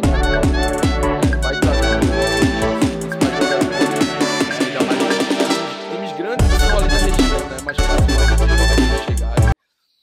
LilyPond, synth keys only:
\new Staff \with { instrumentName = "Synth keys" } { \time 4/4 \key d \major \tempo 4 = 151 <d d' fis' cis'' e''>8. <d d' fis' cis'' e''>2.~ <d d' fis' cis'' e''>16 | <a e' g' b' cis''>8. <a e' g' b' cis''>2.~ <a e' g' b' cis''>16 | <d d' fis' cis'' e''>8. <d d' fis' cis'' e''>2.~ <d d' fis' cis'' e''>16 | <g d' a' bes' e''>8. <g d' bes' e'' a''>2 <g d' a' bes' g''>4~ <g d' a' bes' g''>16 |
r1 | r1 | }